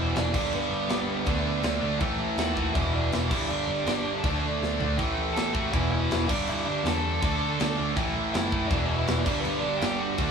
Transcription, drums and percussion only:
0.16 snare, crash
0.34 kick, crash
0.53 crash
0.89 snare, crash
1.26 kick, crash
1.63 snare, crash
2.00 kick, crash
2.38 snare, crash
2.57 kick
2.75 kick, crash
3.12 snare, crash
3.31 kick, crash
3.50 crash
3.87 snare, crash
4.24 kick, crash
4.63 snare
4.80 floor tom
4.99 kick, crash
5.36 snare, crash
5.55 kick
5.74 kick, crash
6.11 snare, crash
6.29 kick, crash
6.48 crash
6.86 snare, crash
7.22 kick, crash
7.60 snare, crash
7.97 kick, crash
8.34 snare, crash
8.52 kick
8.71 kick, crash
9.08 snare, crash
9.26 kick, crash
9.45 crash
9.81 snare, crash
10.18 kick, crash

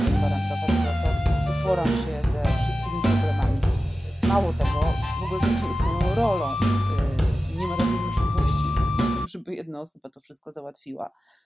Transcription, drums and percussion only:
0.07 kick, open hi-hat
0.67 snare, open hi-hat
1.05 kick
1.25 kick, open hi-hat
1.84 snare, open hi-hat
2.24 kick
2.45 kick, open hi-hat
3.03 snare, open hi-hat
3.42 kick
3.63 kick, open hi-hat
4.22 snare, open hi-hat
4.61 kick
4.82 kick, open hi-hat
5.42 snare, open hi-hat
5.80 kick
6.01 kick, open hi-hat
6.61 snare, open hi-hat
6.99 kick
7.18 kick, open hi-hat
7.78 snare, open hi-hat
8.17 kick
8.38 kick, open hi-hat
8.77 kick
8.98 snare, open hi-hat

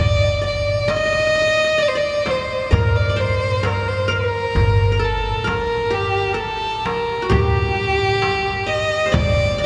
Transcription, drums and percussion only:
0.88 darbuka tek, frame drum
2.26 darbuka tek, frame drum
2.72 frame drum, darbuka dum
3.19 darbuka ka
3.63 darbuka tek, frame drum
3.87 darbuka ka
4.55 frame drum, darbuka dum
5.47 darbuka tek, frame drum
6.86 darbuka tek, frame drum
7.30 darbuka dum, frame drum
7.77 darbuka ka
8.22 darbuka tek, frame drum
8.46 darbuka ka
8.91 darbuka ka
9.14 darbuka dum, frame drum

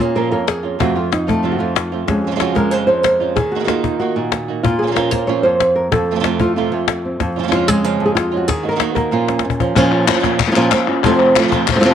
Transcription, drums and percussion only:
0.00 cajon bass
0.16 cajon slap
0.48 cajon slap
0.80 cajon bass
1.12 cajon slap
1.29 cajon bass
1.76 cajon slap
2.08 cajon bass, cajon slap
2.40 cajon slap
2.56 cajon bass
3.04 cajon slap
3.37 cajon bass
3.53 cajon slap
3.68 cajon slap
3.84 cajon bass
4.00 cajon slap
4.32 cajon slap
4.64 cajon bass
4.96 cajon slap
5.12 cajon bass
5.60 cajon slap
5.92 cajon bass
6.24 cajon slap
6.40 cajon bass
6.88 cajon slap
7.20 cajon bass, cajon slap
7.36 cajon slap
7.52 cajon slap
7.69 cajon bass
7.85 cajon slap
8.17 cajon slap
8.49 cajon bass, cajon slap
8.80 cajon slap
8.96 cajon bass
9.28 cajon slap
9.39 cajon slap
9.50 cajon bass
9.60 cajon bass
9.76 cajon bass
10.08 cajon slap, clap
10.24 cajon bass, clap
10.40 cajon bass, clap
10.56 clap
10.71 cajon slap, clap
10.87 cajon slap, clap
11.04 cajon bass
11.20 cajon slap
11.36 cajon slap, clap
11.52 cajon bass, clap
11.67 cajon bass, clap
11.83 clap

